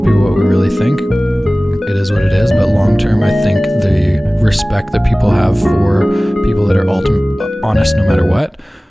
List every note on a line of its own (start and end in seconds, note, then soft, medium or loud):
0.02 0.35 G#1 medium
0.02 0.33 F#3 medium
0.02 0.34 A#3 medium
0.07 0.35 B3 medium
0.07 0.36 D#4 medium
0.07 0.33 F#4 medium
0.36 1.51 F#3 medium
0.36 1.52 A#3 medium
0.36 0.43 G4 medium
0.41 1.53 B3 medium
0.41 1.54 D#4 medium
0.41 0.76 G#4 medium
0.77 1.13 G#4 medium
1.10 1.39 B1 medium
1.10 1.48 A#4 medium
1.45 1.74 F#1 medium
1.45 1.83 G#4 medium
1.82 2.12 B4 loud
2.10 2.18 C5 medium
2.15 2.44 G#1 medium
2.15 2.53 C#5 medium
2.47 2.79 F1 medium
2.47 2.77 F#3 medium
2.47 2.78 A#3 medium
2.51 2.79 B3 medium
2.51 2.80 D#4 medium
2.51 3.20 D5 loud
2.81 3.14 A#1 loud
2.81 3.12 G#3 medium
2.81 3.13 A#3 medium
2.85 3.14 D4 medium
2.85 3.15 F4 medium
3.17 4.32 D3 medium
3.17 4.30 G#3 medium
3.17 4.31 A#3 medium
3.21 4.33 G#4 medium
3.21 3.53 D#5 loud
3.56 4.91 D5 loud
3.90 4.18 D2 medium
4.25 4.54 G#1 medium
4.59 4.91 G#5 medium
4.93 5.23 A#1 medium
4.93 5.12 F5 medium
5.14 5.60 D#5 medium
5.25 5.58 A#1 medium
5.25 5.56 G#3 medium
5.25 5.57 A#3 medium
5.29 5.58 D4 medium
5.29 5.59 F4 medium
5.60 5.93 D#2 loud
5.60 5.91 F#3 medium
5.60 5.92 G#3 medium
5.64 5.93 C#4 medium
5.64 5.94 F4 medium
5.64 6.03 F#4 medium
5.95 7.09 F#3 medium
5.95 7.10 G#3 medium
5.99 7.11 C#4 medium
5.99 7.12 D#4 medium
5.99 6.35 G#4 loud
6.36 6.72 G#4 medium
6.69 6.98 F#2 medium
6.69 7.06 A#4 medium
7.04 7.33 C#2 medium
7.04 7.42 G#4 medium
7.40 7.77 B4 loud
7.73 8.02 D#2 medium
7.73 8.12 C#5 loud
8.05 8.37 D#2 medium
8.05 8.35 F#3 medium
8.05 8.36 G#3 medium
8.05 8.37 C#4 medium
8.10 8.38 F#4 medium
8.10 8.39 B4 loud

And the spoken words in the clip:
people what we really think, it is what it is. But long term, I think the respect that people have for people that are ultim- honest no matter what